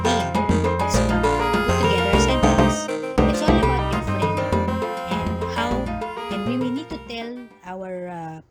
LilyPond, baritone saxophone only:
\new Staff \with { instrumentName = "Baritone saxophone" } { \clef bass \time 4/4 \key c \minor \tempo 4 = 201 c4. ees4. f4 | d4. c4. d4 | c4. ees4. f4 | r1 |
r1 | r1 | r1 | }